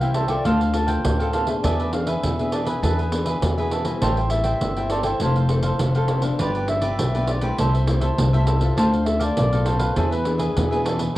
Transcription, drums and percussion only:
0.01 pandeiro
0.14 pandeiro
0.28 pandeiro
0.45 pandeiro
0.61 pandeiro
0.74 pandeiro
0.88 pandeiro
1.05 pandeiro
1.20 pandeiro
1.34 pandeiro
1.47 pandeiro
1.64 pandeiro
1.80 pandeiro
1.93 pandeiro
2.07 pandeiro
2.24 pandeiro
2.39 pandeiro
2.52 pandeiro
2.67 pandeiro
2.83 pandeiro
2.99 pandeiro
3.12 pandeiro
3.26 pandeiro
3.42 pandeiro
3.58 pandeiro
3.71 pandeiro
3.85 pandeiro
4.02 pandeiro
4.17 pandeiro
4.30 pandeiro
4.44 pandeiro
4.61 pandeiro
4.76 pandeiro
4.90 pandeiro
5.03 pandeiro
5.20 pandeiro
5.36 pandeiro
5.49 pandeiro
5.63 pandeiro
5.79 pandeiro
5.95 pandeiro
6.08 pandeiro
6.22 pandeiro
6.39 pandeiro
6.55 pandeiro
6.68 pandeiro
6.82 pandeiro
6.99 pandeiro
7.15 pandeiro
7.28 pandeiro
7.42 pandeiro
7.58 pandeiro
7.75 pandeiro
7.87 pandeiro
8.01 pandeiro
8.18 pandeiro
8.34 pandeiro
8.47 pandeiro
8.61 pandeiro
8.78 pandeiro
8.94 pandeiro
9.06 pandeiro
9.20 pandeiro
9.37 pandeiro
9.53 pandeiro
9.66 pandeiro
9.79 pandeiro
9.96 pandeiro
10.12 pandeiro
10.25 pandeiro
10.39 pandeiro
10.57 pandeiro
10.72 pandeiro
10.86 pandeiro
10.99 pandeiro

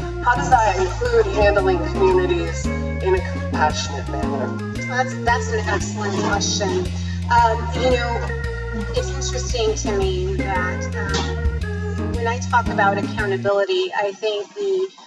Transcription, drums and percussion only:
0.35 ride
0.52 kick, hi-hat pedal, ride
0.89 ride
1.05 kick, ride
1.42 kick, ride
1.58 kick, hi-hat pedal, ride
1.95 snare, ride
2.11 kick, ride
2.47 ride
2.64 kick, hi-hat pedal, ride
3.00 ride
3.17 kick, ride
3.35 snare
3.52 snare, ride
3.70 kick, hi-hat pedal, ride
4.06 ride
4.22 kick, ride
4.59 ride
4.75 kick, hi-hat pedal, ride
5.11 ride
5.27 kick, ride
5.64 ride
5.80 kick, hi-hat pedal, ride
6.16 ride
6.33 kick, ride
6.69 snare, ride
6.85 kick, hi-hat pedal, ride
7.22 ride
7.38 kick, ride
7.74 ride
7.91 kick, hi-hat pedal, ride
8.27 ride
8.44 kick, ride
8.81 ride
8.96 kick, hi-hat pedal, ride
9.33 ride
9.49 kick, ride
9.67 snare
9.85 snare, ride
10.02 kick, hi-hat pedal, ride
10.39 snare, ride
10.55 kick, ride
10.92 ride
11.08 kick, hi-hat pedal, ride
11.45 kick, ride
11.61 kick, ride
11.98 ride
12.14 kick, hi-hat pedal, ride
12.50 ride
12.66 kick, ride
13.03 snare, ride
13.19 kick, hi-hat pedal, ride

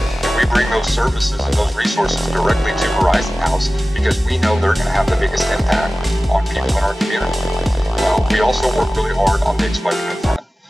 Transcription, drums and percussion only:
0.10 open hi-hat
0.23 open hi-hat
0.42 kick, open hi-hat
0.55 snare, open hi-hat
0.75 open hi-hat
0.87 cross-stick, open hi-hat
1.07 kick, open hi-hat
1.20 open hi-hat
1.39 open hi-hat
1.52 kick, open hi-hat
1.72 open hi-hat
1.85 snare, open hi-hat
2.05 open hi-hat
2.17 open hi-hat
2.37 open hi-hat
2.49 kick, open hi-hat
2.69 open hi-hat
2.81 open hi-hat
3.01 kick, open hi-hat
3.14 snare, open hi-hat
3.33 open hi-hat
3.46 open hi-hat
3.65 open hi-hat
3.79 open hi-hat
3.98 open hi-hat
4.11 kick, open hi-hat
4.30 open hi-hat
4.43 snare, open hi-hat
4.62 open hi-hat
4.75 open hi-hat
4.95 cross-stick, open hi-hat
5.08 kick, open hi-hat
5.27 open hi-hat
5.40 open hi-hat
5.59 kick, open hi-hat
5.72 snare, open hi-hat
5.91 open hi-hat
6.04 cross-stick, open hi-hat
6.07 open hi-hat
6.10 open hi-hat
6.13 open hi-hat
6.15 open hi-hat
6.18 open hi-hat
6.21 open hi-hat
6.24 kick, open hi-hat
6.46 open hi-hat
6.56 open hi-hat
6.69 kick, open hi-hat
6.88 open hi-hat
7.01 snare, open hi-hat
7.20 open hi-hat
7.33 open hi-hat
7.53 open hi-hat
7.66 kick, open hi-hat
7.85 open hi-hat
7.98 open hi-hat
8.18 kick, open hi-hat
8.26 open hi-hat
8.30 snare, open hi-hat
8.37 open hi-hat
8.50 open hi-hat
8.63 open hi-hat
8.82 kick, open hi-hat
8.95 open hi-hat
9.14 open hi-hat
9.27 kick, open hi-hat
9.46 open hi-hat
9.59 snare, open hi-hat
9.78 open hi-hat
9.91 open hi-hat
10.10 cross-stick, open hi-hat
10.23 kick, open hi-hat

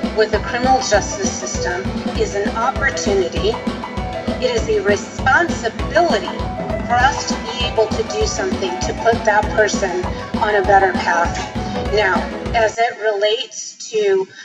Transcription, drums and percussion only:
0.03 snare, ride
0.18 ride
0.33 kick, ride
0.49 ride
0.64 kick, snare, ride
0.79 ride
0.94 kick, ride
1.10 ride
1.24 snare, ride
1.40 ride
1.54 kick, ride
1.70 ride
1.85 kick, snare
1.95 snare
2.05 snare
2.15 kick, ride
2.31 ride
2.45 snare, ride
2.61 snare, ride
2.76 kick, ride
2.91 ride
3.06 kick, snare, ride
3.21 ride
3.36 kick, ride
3.52 ride
3.67 snare, ride
3.82 ride
3.97 kick, ride
4.12 ride
4.27 kick, snare, ride
4.43 ride
4.58 kick, ride
4.73 ride
4.88 snare, ride
5.04 ride
5.19 kick, ride
5.34 ride
5.49 kick, snare, ride
5.64 ride
5.79 kick, ride
5.95 ride
6.10 snare, ride
6.24 ride
6.39 kick, snare
6.59 high tom
6.70 kick, mid tom
6.79 mid tom
6.90 floor tom
7.00 kick, crash
7.15 ride
7.30 snare, ride
7.46 ride
7.60 kick, ride
7.76 ride
7.91 kick, snare, ride
8.06 ride
8.21 kick, ride
8.36 ride
8.51 snare, ride
8.67 ride
8.82 kick, ride
8.97 ride
9.12 kick, snare, ride
9.28 ride
9.43 kick, ride
9.58 ride
9.73 snare, ride
9.88 ride
10.03 kick, ride
10.19 ride
10.34 kick, snare, ride
10.49 ride
10.64 kick, ride
10.79 ride
10.94 snare, ride
11.10 ride
11.25 kick, ride
11.40 ride
11.55 kick, snare
11.66 mid tom
11.75 floor tom
11.85 kick, ride
12.00 ride
12.15 snare, ride
12.31 snare, ride
12.46 kick, ride
12.61 ride

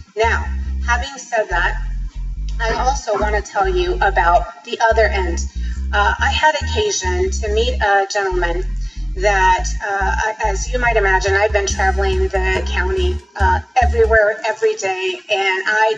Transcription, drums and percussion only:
10.85 high tom
11.27 mid tom
11.50 floor tom
11.70 kick, closed hi-hat, crash
12.13 kick, closed hi-hat
12.35 closed hi-hat
12.55 kick, cross-stick, closed hi-hat
12.97 kick, open hi-hat
13.19 closed hi-hat
13.40 kick, closed hi-hat
13.82 kick, open hi-hat
14.04 closed hi-hat

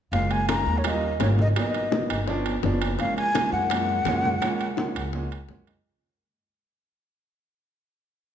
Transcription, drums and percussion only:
0.13 high bongo, high conga, high timbale
0.31 high bongo, high conga, high timbale
0.49 high bongo, high conga, high timbale
0.66 high bongo
0.84 high bongo, high conga, high timbale
1.03 high conga
1.20 high bongo, low bongo, high conga, high timbale, low timbale
1.38 high bongo, high conga
1.56 high bongo, high conga, high timbale
1.74 high bongo, high conga, high timbale
1.92 high bongo, high conga
2.10 high conga, high timbale
2.28 high bongo, high conga
2.46 high bongo, high conga, high timbale
2.63 high bongo, low bongo, high conga
2.82 high bongo, high timbale
2.99 high bongo, high conga, high timbale
3.17 high bongo, high conga, high timbale
3.35 high bongo, high conga, high timbale
3.52 high bongo
3.70 high bongo, high conga, high timbale
3.90 high conga
4.05 high bongo, low bongo, high conga, high timbale
4.24 high bongo, high conga
4.42 high bongo, high conga, high timbale
4.60 high bongo, high conga, high timbale
4.77 high bongo, high conga
4.96 high conga, high timbale
5.13 high bongo, high conga
5.31 high bongo, high conga, high timbale
5.49 high bongo, low bongo, high conga
5.67 high conga, high timbale

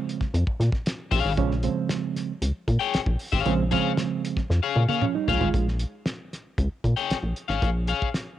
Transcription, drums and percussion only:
0.09 closed hi-hat
0.21 kick, snare
0.34 closed hi-hat
0.47 kick
0.61 snare, closed hi-hat
0.72 kick, snare
0.86 snare, closed hi-hat
1.11 kick, snare, open hi-hat
1.38 kick, closed hi-hat
1.51 snare
1.63 closed hi-hat
1.90 snare, closed hi-hat
2.16 snare, closed hi-hat
2.42 closed hi-hat
2.68 kick, closed hi-hat
2.94 snare, closed hi-hat
3.06 kick
3.19 open hi-hat
3.33 kick, snare
3.46 closed hi-hat
3.71 kick, closed hi-hat
3.97 snare, closed hi-hat
4.25 closed hi-hat
4.37 kick, snare
4.50 snare
4.76 high tom
4.89 high tom
5.02 mid tom
5.28 floor tom
5.41 floor tom
5.54 kick, closed hi-hat
5.68 snare
5.79 closed hi-hat
6.06 snare, closed hi-hat
6.33 snare, closed hi-hat
6.58 kick, closed hi-hat
6.84 kick, closed hi-hat
7.10 snare, closed hi-hat
7.36 closed hi-hat
7.50 snare
7.62 kick, closed hi-hat
7.87 closed hi-hat
8.02 kick
8.14 snare, closed hi-hat

